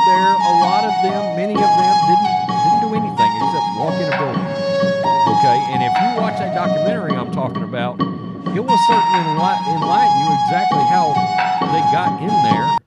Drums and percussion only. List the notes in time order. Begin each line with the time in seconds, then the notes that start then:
0.02 taiko high
0.14 taiko low-mid, taiko high, high woodblock
0.27 taiko high
0.38 taiko low-mid, taiko high
0.49 taiko low-mid, taiko high
0.61 taiko low-mid, taiko high, high woodblock
0.73 taiko high
0.85 taiko low-mid, taiko high
0.97 taiko high
1.08 taiko low-mid, taiko high, high woodblock
1.20 taiko high
1.32 taiko high
1.43 taiko high
1.54 taiko, taiko low-mid, taiko mid, taiko high, high woodblock
1.67 taiko low-mid, taiko mid
1.79 taiko low-mid, taiko mid, taiko high, high woodblock
1.91 taiko low-mid, taiko mid, taiko high
2.02 taiko low-mid, taiko mid, taiko high, high woodblock
2.14 taiko high
2.25 taiko low-mid, taiko mid, taiko high
2.37 taiko low-mid, taiko mid, taiko high
2.48 taiko low-mid, taiko mid, taiko high, high woodblock
2.60 taiko high
2.71 taiko low-mid, taiko mid, taiko high
2.84 taiko high
2.95 taiko low-mid, taiko mid, taiko high, high woodblock
3.07 taiko low-mid, taiko mid, taiko high
3.19 taiko high
3.32 taiko high
3.41 taiko, taiko low-mid, taiko mid, taiko high, high woodblock
3.55 taiko high
3.66 taiko high
3.77 taiko low-mid, taiko mid
3.88 taiko low-mid, taiko mid, taiko high, high woodblock
4.12 taiko rim, taiko high
4.25 taiko high
4.33 taiko, taiko low-mid, taiko mid, taiko high, high woodblock
4.46 taiko low-mid, taiko mid
4.58 taiko low-mid, taiko mid, taiko high
4.69 taiko low-mid, taiko mid, taiko high
4.80 taiko low-mid, taiko mid, taiko high, high woodblock
4.93 taiko high
5.04 taiko low-mid, taiko mid, taiko high
5.17 taiko high
5.26 taiko, taiko low-mid, taiko mid, taiko high, high woodblock
5.40 taiko high
5.51 taiko high
5.61 taiko low-mid, taiko mid, taiko high
5.72 taiko low-mid, taiko mid, taiko high, high woodblock
5.86 taiko high
5.96 taiko rim, taiko high
6.09 taiko high
6.17 taiko, taiko low-mid, taiko mid, taiko high, high woodblock
6.29 taiko low-mid, taiko mid
6.41 taiko low-mid, taiko mid, taiko high
6.52 taiko low-mid, taiko mid, taiko high
6.64 taiko low-mid, taiko mid, taiko high, high woodblock
6.76 taiko high
6.86 taiko low-mid, taiko mid, taiko high
6.99 taiko high
7.08 taiko, taiko high, high woodblock
7.21 taiko low-mid, taiko mid
7.33 taiko high
7.43 taiko low-mid, taiko mid, taiko high
7.55 taiko high, high woodblock
7.67 taiko high
7.78 taiko high
7.90 taiko high
7.99 taiko, taiko low-mid, taiko mid, taiko high, high woodblock
8.11 taiko low-mid, taiko mid
8.23 taiko low-mid, taiko mid, taiko high
8.35 taiko low-mid, taiko mid
8.46 taiko low-mid, taiko mid, taiko high, high woodblock
8.57 taiko high
8.69 taiko high
8.79 taiko high
8.90 taiko rim, taiko, taiko high, high woodblock
9.02 taiko high
9.13 taiko rim, taiko high, high woodblock
9.25 taiko high
9.37 taiko low-mid, taiko mid, taiko high, high woodblock
9.49 taiko high
9.60 taiko high
9.70 taiko low-mid, taiko mid, taiko high
9.82 taiko, taiko low-mid, taiko mid, taiko high, high woodblock
9.93 taiko high
10.05 taiko low-mid, taiko mid, taiko high
10.16 taiko low-mid, taiko mid, taiko high
10.27 taiko high, high woodblock
10.39 taiko high
10.50 taiko high
10.62 taiko high
10.71 taiko, taiko low-mid, taiko mid, taiko high, high woodblock
10.83 taiko high
10.95 taiko high
11.05 taiko low-mid, taiko mid, taiko high
11.16 taiko low-mid, taiko mid, taiko high, high woodblock
11.28 taiko high
11.38 taiko rim, taiko high
11.49 taiko high
11.61 taiko, taiko low-mid, taiko mid, taiko high, high woodblock
11.72 taiko low-mid, taiko mid
11.83 taiko low-mid, taiko mid, taiko high
11.93 taiko low-mid, taiko mid, taiko high
12.05 taiko low-mid, taiko mid, taiko high, high woodblock
12.16 taiko high
12.27 taiko low-mid, taiko mid, taiko high
12.38 taiko high
12.50 taiko, taiko low-mid, taiko mid, taiko high, high woodblock
12.61 taiko high
12.72 taiko high